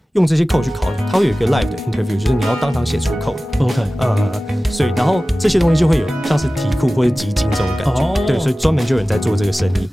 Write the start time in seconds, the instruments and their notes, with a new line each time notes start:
0.50 fingered electric bass G#1, clean electric guitar G#3, tine electric piano B3 G#4 F#5 A#5, kick, closed hi-hat
0.67 snare
0.82 horn section C#4 A#4 C#5, muted clean electric guitar stroke, kick, closed hi-hat
0.98 fingered electric bass G#2, horn section F#3 D#4 B4, clean electric guitar B3, closed hi-hat
1.14 clean electric guitar C#4, snare, closed hi-hat
1.30 fingered electric bass G#1, snare
1.46 fingered electric bass G#2, tine electric piano A#3 G#4 A#4 F#5, muted clean electric guitar stroke, closed hi-hat
1.52 tine electric piano B3
1.61 clean electric guitar D#4, kick, closed hi-hat
1.78 muted fingered electric bass stroke, muted clean electric guitar stroke, closed hi-hat
1.94 fingered electric bass G#2, clean electric guitar B3
2.10 clean electric guitar G#3, closed hi-hat
2.25 fingered electric bass G#1, tine electric piano A#3 G#4 A#4 G#5, kick, closed hi-hat
2.32 tine electric piano B3
2.42 horn section B3 A#4 D#5, clean electric guitar C#4, snare, closed hi-hat
2.58 muted clean electric guitar stroke, closed hi-hat
2.73 fingered electric bass D#2, closed hi-hat
2.90 clean electric guitar B3, snare, closed hi-hat
3.05 fingered electric bass G#1, clean electric guitar G#3, tine electric piano B3 G#4 A#4 E5, kick, closed hi-hat
3.13 tine electric piano F#5
3.23 snare
3.38 muted clean electric guitar stroke, closed hi-hat
3.53 fingered electric bass G#2, clean electric guitar B3, kick, closed hi-hat
3.69 clean electric guitar C#4, snare, closed hi-hat
3.85 fingered electric bass G#1, closed hi-hat
4.01 fingered electric bass G#2, tine electric piano B3 G#4 A#4 F#5, muted clean electric guitar stroke, closed hi-hat
4.17 clean electric guitar D#4, closed hi-hat
4.33 muted fingered electric bass stroke, muted clean electric guitar stroke, closed hi-hat
4.49 fingered electric bass G#2, clean electric guitar B3, closed hi-hat
4.65 clean electric guitar G#3, kick, snare, closed hi-hat
4.81 fingered electric bass F#2, tine electric piano B3 G#4 A#4 F#5, closed hi-hat
4.96 fingered electric bass G#2, tine electric piano C4 G#4 A4 F#5, clean electric guitar D#4, snare, closed hi-hat
5.13 muted clean electric guitar stroke, closed hi-hat
5.29 fingered electric bass F#2, kick, closed hi-hat
5.44 fingered electric bass G#1, clean electric guitar C4, snare, closed hi-hat
5.60 fingered electric bass C#2, tine electric piano C#4 E4 B4 D5, clean electric guitar C#4, kick, closed hi-hat
5.68 tine electric piano D#5
5.78 snare
5.92 horn section G#3 E4 C#5, muted clean electric guitar stroke, kick, closed hi-hat
6.08 fingered electric bass C#3, horn section G#3 E4 B4, clean electric guitar B3, closed hi-hat
6.24 clean electric guitar C#4, snare, closed hi-hat
6.41 fingered electric bass C#2, snare
6.55 fingered electric bass C#3, tine electric piano C#4 E4 B4 D#5, muted clean electric guitar stroke, closed hi-hat
6.72 clean electric guitar D#4, kick, closed hi-hat
6.88 muted clean electric guitar stroke, muted fingered electric bass stroke, closed hi-hat
7.04 fingered electric bass C#3, clean electric guitar B3, closed hi-hat
7.20 clean electric guitar G#3, closed hi-hat
7.36 fingered electric bass C#2, tine electric piano C#4 E4 B4 D#5, kick, closed hi-hat
7.52 fingered electric bass C#2, tine electric piano B3 F4 A#4 D#5, horn section B3 A#4 D#5, clean electric guitar C#4, snare, closed hi-hat
7.68 muted clean electric guitar stroke, closed hi-hat
7.84 fingered electric bass C#2, closed hi-hat
8.00 clean electric guitar B3, closed hi-hat
8.15 fingered electric bass F#1, tine electric piano B3 F#4 G#4 D#5, clean electric guitar F#4, kick, closed hi-hat
8.23 tine electric piano E5
8.33 snare
8.48 muted clean electric guitar stroke, closed hi-hat
8.63 fingered electric bass F#2, clean electric guitar B3, kick, closed hi-hat
8.79 clean electric guitar C#4, snare, closed hi-hat
8.96 fingered electric bass F#1, snare
9.11 fingered electric bass F#2, tine electric piano B3 F#4 G#4 F#5, muted clean electric guitar stroke, closed hi-hat
9.27 clean electric guitar D#4, closed hi-hat
9.43 muted clean electric guitar stroke, muted fingered electric bass stroke, closed hi-hat
9.59 fingered electric bass F#2, clean electric guitar B3
9.75 clean electric guitar G#3, kick, snare, closed hi-hat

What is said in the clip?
用这些 code 去考你，它会有一个 live 的 interview，就是你要当场写出 code。OK，呃，所以然后这些东西就会有像是题库或者集金这种感觉。Oh. 对，所以专门就有人在做这个生意。